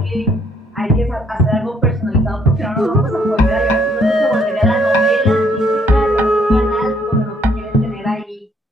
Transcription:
0.15 taiko high
0.27 taiko low-mid, taiko high
0.77 taiko high
0.90 taiko, taiko low-mid, taiko mid, taiko high
1.40 taiko low-mid, taiko mid
1.52 taiko high
1.83 taiko low-mid, taiko mid
2.03 taiko high
2.14 taiko, taiko low-mid, taiko mid, taiko high
2.46 taiko low-mid, taiko mid, taiko high
2.64 taiko high
2.76 G#4, taiko high
2.86 E4
2.94 G#4, taiko low-mid, taiko mid
3.04 C#5
3.09 A4
3.26 taiko high
3.38 C#5, taiko rim, taiko, taiko high
3.70 taiko rim, taiko high
3.89 taiko high
4.01 D#5, taiko high
4.20 taiko high
4.32 C#5, taiko high
4.41 D#5
4.50 C#5, taiko high
4.59 D#5
4.63 C#5, taiko low-mid, taiko high
4.83 taiko high
4.95 taiko rim, taiko high
5.25 A4, taiko low-mid, taiko high
5.44 taiko high
5.57 A4, taiko high
5.76 taiko high
5.88 G#4, taiko rim, taiko, taiko high
6.07 taiko high
6.19 taiko rim, taiko high
6.38 taiko high
6.50 taiko, taiko high
6.69 taiko high
6.82 taiko high
7.01 taiko high
7.12 taiko mid, taiko high
7.32 taiko high
7.44 taiko rim, taiko, taiko high
7.75 taiko mid, taiko high
7.93 taiko high
8.06 taiko high

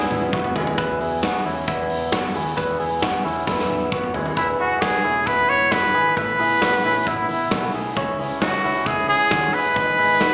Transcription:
Already playing: E2 E3 G#3 B3 E4 F#4 G#4
0.00 snare
0.10 E2, high tom
0.22 high tom
0.32 F#2 G#3 B3 E4 F#4, kick, mid tom
0.44 mid tom
0.55 D#2 E4 F#4 G#4, floor tom
0.67 floor tom
0.77 E2 E3 G#3 B3 E4 F#4 G#4 B4, kick, closed hi-hat
1.00 E2 E4 G#4, open hi-hat
1.22 G#3 B3 E4 F#4, kick, snare, closed hi-hat
1.45 E2 G#3 B3 C#4 E4 F#4, open hi-hat
1.67 E2 E3 G#3 B3 E4 F#4, kick, closed hi-hat
1.90 E2, open hi-hat
2.12 F#2 B3 E4 F#4, kick, snare, closed hi-hat
2.34 D#2 G#3 B3 E4 F#4 G#4, open hi-hat
2.56 E2 E3 G#3 B3 E4 F#4 G#4 B4, kick, closed hi-hat
2.80 E2 E4 G#4, open hi-hat
3.00 G#3 B3 E4 F#4, kick, snare, closed hi-hat
3.23 E2 G#3 B3 C#4 E4 F#4, open hi-hat
3.47 E2 E3 G#3 B3 E4 F#4, kick, snare
3.59 snare
3.70 E2, high tom
3.81 high tom
3.91 F#2 G#3 B3 E4 F#4, kick, mid tom
4.03 mid tom
4.14 D#2 G#3 B3 E4 F#4 G#4, floor tom
4.26 floor tom
4.36 E1 E2 B2 F#3 G#3 B3 E4 G#4 B4, kick, closed hi-hat
4.58 E1 E2 B2 F#3 G#3 B3 E4 F#4 G#4
4.81 E2 B2 F#3 G#3 B3 E4 F#4 G#4, kick, snare, closed hi-hat
5.03 E1 F#3 G#3 B3 C#4 E4
5.26 E1 F#3 G#3 B3 E4 B4, kick, closed hi-hat
5.49 E1 F#3 G#3 B3 E4 C#5
5.72 F#1 B3 F#4 B4, kick, snare, closed hi-hat
5.93 G#1 F#3 G#3 B3 E4 G#4
6.16 A1 A2 E3 A3 B3 E4 B4, kick, closed hi-hat
6.38 A1 A2 E3 A3 B3 E4 G#4, open hi-hat
6.61 A2 E3 A3 B3 E4 F#4, kick, snare, closed hi-hat
6.83 A1 A3 B3 C#4 E4, open hi-hat
7.06 A1 E3 A3 B3 E4, kick, closed hi-hat
7.28 A1 A3 B3 E4, open hi-hat
7.51 B1 B3 F#4, kick, snare, closed hi-hat
7.73 B1 A3 B3 E4 G#4, open hi-hat
7.95 C#2 C#3 E3 G#3 C#4 E4 G#4 C#5, kick, closed hi-hat
8.18 C#2 C#3 E3 G#3 C#4 E4 G#4, open hi-hat
8.40 C#3 E3 G#3 C#4 E4 F#4, kick, snare, closed hi-hat
8.62 C#2 G#3 C#4 E4, open hi-hat
8.86 C#2 E3 G#3 C#4 E4 G#4, kick, closed hi-hat
9.08 C#2 G#3 C#4 E4 G#4, open hi-hat
9.31 D#2 C#4 F#4, kick, snare, closed hi-hat
9.53 F#1 G#3 C#4 E4 G#4 B4, open hi-hat
9.75 G#1 G#2 D#3 G#3 B3 D#4 G#4 B4, kick
9.97 G#1 G#2 D#3 G#3 B3 D#4 E4 G#4, open hi-hat
10.20 G#2 D#3 G#3 B3 D#4 F#4 G#4, kick, snare, closed hi-hat

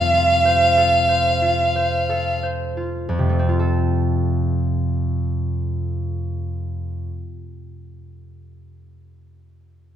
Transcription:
Already playing: F2 C3 A3 C5 F5
0.14 F4
0.45 C5
0.77 A4
1.08 C5
1.42 F4
1.76 C5
2.09 A4
2.43 C5
2.77 F4
3.09 F2
3.19 C3
3.29 A3
3.39 C4
3.49 F4
3.59 A4

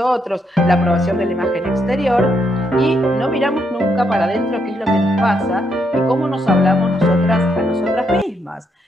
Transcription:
0.57 F2 C5 G5
0.89 C5 F5
1.11 A3 C4 F4
1.43 A4 C5
1.65 C2 A#4 D5
2.18 B1 B2 A4 C5
2.72 C3 G4 A#4
3.03 G4 C5
3.26 A#3 C4 E4
3.56 A#4 D5
3.80 G2 C5 E5
4.12 E5 G5
4.33 A#3 C4 E4
4.86 G2 E5 A5
5.18 E5 G5
5.40 A#3 C4 E4
5.71 A#4 D5
5.93 C3 C5 E5
6.48 F#1 F#2 A#4 D5
7.01 F2 A4 C5
7.33 A#4 D5
7.56 A3 C4 F4
7.86 C5 E5
8.08 C2 C5 F5

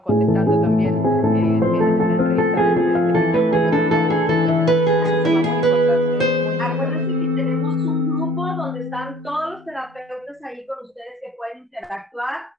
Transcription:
0.09 A2 E3 C4 G#4 A4
0.28 E3 A4
0.47 A2 G#4
0.66 A3 A4
0.85 A2 A4
1.04 C4 G#4
1.24 A2 A4
1.43 E4
1.62 F3 C5
1.80 A3 A4
2.00 F3 A4
2.19 C4 F4
2.38 F3 A4
2.57 F4 G#4
2.76 F3 G#4
2.95 F5
3.14 E3 D4 A4
3.34 A3 B4
3.53 E3 G#4
3.72 D4 A4
3.91 E3 A4
4.10 E4 G#4
4.29 E3 A4
4.48 E5
4.67 B3 G#4 B4
4.86 G#4
5.05 G#4
5.25 E4
5.44 G#4
5.63 B4
6.20 E3 C4 A4 C5

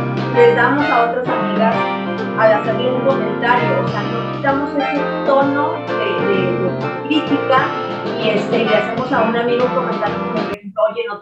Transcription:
Already playing: C2 C3 D#3 G3 A#3 C4 D4 D#4 F4
0.17 D#3 A#3 C4 G4, snare, ride
0.32 C3 G3 A#3 D#4 A#4 C5 D#5 G5
0.78 F2 F3 A3 D#4 F#4 A4 D#5 F5 F#5, kick, open hi-hat
1.24 F3 A3 D#4 F#4 C5, mid tom
1.41 high tom
1.56 C4 F#4 A4 D#5, high tom
1.71 A#1 A#2 G3 C4 D4 F4 G4 A#4 C5 D5 G5, kick, crash
2.05 G3 D4 F4 C5
2.17 A#2 G3 C4 D4 A4, closed hi-hat
2.21 G3 D4 F4 A#4
2.33 C2
2.49 B1 F3 A#3 D4 A4
2.63 F1 A#2 G3 C4 D4, kick, open hi-hat
2.68 G3 D4 F4 A#4
2.94 D3 G3 A#3 C4 F4
3.10 G2 A#2 G3 C4 D4, closed hi-hat
3.44 F3 C4 D4 G4
3.55 C2 C3 A#3 D#4 F4 A#4 D5 D#5 F5, kick, open hi-hat
3.59 D4 D#4 F4
3.87 G3 D4 D#4 A4, kick, crash
4.02 C3 A#3 D#4 F4
4.33 open hi-hat
4.48 F2 F3 A3 D#4 G4, kick, open hi-hat
4.80 A4 D#5 F5 G5
4.95 F3 A3 D#4 G4 C5, closed hi-hat
5.25 F3 A#3 C4 D4 A4 C5 F5, open hi-hat
5.41 A#1 A#3 D4 A4, kick, open hi-hat
5.45 C5
5.74 C4 F4 A4 D5
5.87 A3 A#3 D4 F4 A4 C5, snare, closed hi-hat
6.18 F3 A#3 C4 D4 A#4, kick, open hi-hat
6.33 F1 A#3 D4 A4 C5, kick, open hi-hat
6.66 D#3 A3 C4 G4
6.80 B1 F3 A#3 C4 D4 A4 C5, closed hi-hat
7.11 F3 C4 D4 A4, open hi-hat
7.26 A#1 F3 A#3 C4 D4 A4 A#4 C5, kick, open hi-hat
7.58 F3 C4 D4 A4, kick, crash
7.72 A#3 D4 A4 C5
7.89 snare
8.04 D#3 A3 C4 G4, snare
8.19 D2 D3 A3 C4 F#4, snare
8.35 snare
8.51 F#3 A3 C4 D4 A4, snare
8.66 D3 A3 C4 F#4 A4 C5 D5 F#5, snare
8.97 kick, crash
9.12 G2 F3 G3 A#3 D4 F4, kick
9.26 F2
9.43 D2 F3 A#3 D4 G4
9.59 D#2 G2 F3 G3 A#3 D4 F4 A4, kick, hi-hat pedal, ride
9.90 muted upright bass stroke, snare
10.06 F2 G2 F3 G3 A#3 D4 F4 A#4, kick, snare, ride
10.36 F3 A#3 D4 G4, snare, ride
10.51 G2

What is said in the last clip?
les damos a otras amigas al hacerle un comentario, o sea, no quitamos ese tono de, de, de crítica y, este, y le hacemos a un amigo un comentario como, por ejemplo, oye, no